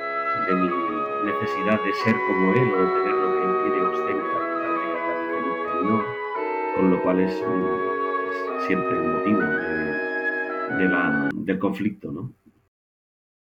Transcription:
0.00 1.95 C#2 medium
0.00 0.85 G#4 medium
0.00 0.49 E5 loud
0.00 0.54 E6 loud
0.48 0.70 D#5 medium
0.53 0.73 D#6 loud
0.68 0.90 C#5 medium
0.68 0.91 C#6 loud
0.88 2.00 G#4 medium
0.88 2.03 G#4 medium
0.88 1.27 D#5 medium
0.88 1.28 D#6 loud
1.26 2.02 C#5 medium
1.26 2.02 C#6 loud
1.99 3.08 C#2 medium
1.99 4.19 F#4 medium
1.99 4.22 F#4 medium
1.99 2.72 B4 medium
1.99 2.75 B5 loud
2.73 3.09 E5 medium
2.73 3.11 E6 loud
3.09 4.22 D#2 medium
3.09 4.20 D#5 medium
3.09 4.19 D#6 loud
4.19 6.08 E2 medium
4.19 5.26 E4 loud
4.19 6.09 E4 medium
4.19 4.40 C#5 medium
4.19 4.42 C#6 loud
4.38 4.59 E5 medium
4.38 4.57 E6 loud
4.55 4.77 D#5 medium
4.55 4.78 D#6 loud
4.76 4.96 C#5 medium
4.76 4.96 C#6 loud
4.94 5.31 B4 medium
4.94 5.34 B5 loud
5.29 6.36 G#4 medium
5.29 5.66 C#5 medium
5.29 5.65 C#6 loud
5.65 5.82 D#5 medium
5.65 5.82 D#6 loud
5.82 6.01 C#5 medium
5.82 6.03 C#6 loud
6.00 6.36 B4 medium
6.00 6.39 B5 loud
6.34 8.45 F#2 medium
6.34 7.44 D#4 medium
6.34 6.73 A4 medium
6.34 7.07 A4 medium
6.34 7.08 A5 loud
6.72 7.10 B4 medium
7.08 7.45 A4 medium
7.42 8.51 C#4 medium
7.42 7.78 F#4 medium
7.42 8.49 C#5 medium
7.42 8.51 C#6 loud
7.79 8.15 G#4 medium
8.14 8.52 A4 medium
8.48 10.71 F#2 medium
8.48 9.57 C4 medium
8.48 9.31 F#4 medium
8.48 9.42 D#5 medium
8.48 9.41 D#6 loud
9.40 9.60 F#5 medium
9.40 9.59 F#6 medium
9.58 10.66 C4 medium
9.58 10.69 D#4 medium
9.58 10.51 G#5 medium
9.58 10.48 G#6 medium
10.49 10.68 E5 medium
10.49 10.67 E6 medium
10.67 11.31 E2 medium
10.67 11.31 C#4 medium
10.67 11.31 F#5 medium
10.67 11.31 F#6 medium

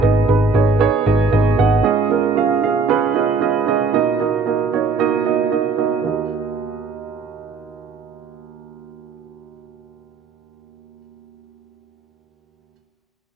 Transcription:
0.00 0.24 G#1 medium
0.00 0.02 B3 medium
0.00 0.26 B3 medium
0.00 0.02 D#4 medium
0.00 0.26 D#4 medium
0.00 0.02 G#4 medium
0.00 0.27 G#4 medium
0.00 0.03 D#5 medium
0.00 0.27 D#5 medium
0.28 0.50 G#1 medium
0.28 0.52 B3 medium
0.28 0.52 D#4 medium
0.28 0.53 G#4 medium
0.28 0.53 B4 medium
0.54 0.86 G#1 medium
0.54 0.78 B3 medium
0.54 0.79 D#4 medium
0.54 0.79 G#4 medium
0.54 0.79 C#5 medium
0.79 1.04 B3 medium
0.79 1.04 D#4 medium
0.79 1.05 G#4 medium
0.79 1.05 C#5 loud
1.06 1.28 G#1 medium
1.06 1.30 B3 medium
1.06 1.30 D#4 medium
1.06 1.31 G#4 medium
1.06 1.31 D#5 medium
1.31 1.54 G#1 medium
1.31 1.56 B3 medium
1.31 1.56 D#4 medium
1.31 1.57 G#4 medium
1.31 1.57 D#5 medium
1.57 1.80 G#1 medium
1.57 1.83 B3 medium
1.57 1.83 D#4 medium
1.57 1.82 G#4 medium
1.57 1.83 F#5 medium
1.83 2.59 G#2 medium
1.83 2.08 C#4 medium
1.83 2.09 F4 medium
1.83 2.09 G#4 medium
1.83 2.09 D#5 medium
2.10 2.34 C#4 medium
2.10 2.35 F4 medium
2.10 2.35 G#4 medium
2.10 2.36 A#4 medium
2.36 2.61 C#4 medium
2.36 2.61 F4 medium
2.36 2.62 G#4 medium
2.36 2.62 F5 medium
2.63 2.87 C#4 medium
2.63 2.87 F4 medium
2.63 2.88 G#4 medium
2.63 2.88 F5 medium
2.88 3.13 C#4 medium
2.88 3.13 F4 medium
2.88 3.13 G#4 medium
2.88 3.14 B4 loud
3.14 3.39 C#4 medium
3.14 3.39 F4 medium
3.14 3.40 G#4 medium
3.14 3.40 D#5 medium
3.41 3.65 C#4 medium
3.41 3.66 F4 medium
3.41 3.66 G#4 medium
3.41 3.66 D#5 medium
3.67 3.92 C#4 medium
3.67 3.92 F4 medium
3.67 3.93 G#4 medium
3.67 3.93 D#5 medium
3.93 4.68 A#2 medium
3.93 4.18 A#3 medium
3.93 4.18 D#4 medium
3.93 4.18 F#4 medium
3.93 4.19 D#5 medium
4.19 4.44 A#3 medium
4.19 4.45 D#4 medium
4.19 4.45 F#4 medium
4.19 4.45 D#5 medium
4.46 4.71 A#3 medium
4.46 4.71 D#4 medium
4.46 4.71 F#4 medium
4.46 4.71 D#5 medium
4.72 4.97 A#3 medium
4.72 4.97 D#4 medium
4.72 4.97 F#4 medium
4.72 4.98 C#5 medium
4.99 5.23 A#3 medium
4.99 5.23 D#4 medium
4.99 5.24 F#4 medium
4.99 5.24 D#5 medium
5.25 5.49 A#3 medium
5.25 5.50 D#4 medium
5.25 5.50 F#4 medium
5.25 5.50 D#5 medium
5.51 5.75 A#3 medium
5.51 5.76 D#4 medium
5.51 5.76 F#4 medium
5.51 5.76 D#5 medium
5.77 6.00 A#3 medium
5.77 6.02 D#4 medium
5.77 6.02 F#4 medium
5.77 6.02 D#5 medium
6.01 10.99 D#2 medium
6.01 10.96 A#3 soft
6.01 10.98 D#4 soft
6.01 11.00 F#4 soft
6.07 11.01 D#5 medium

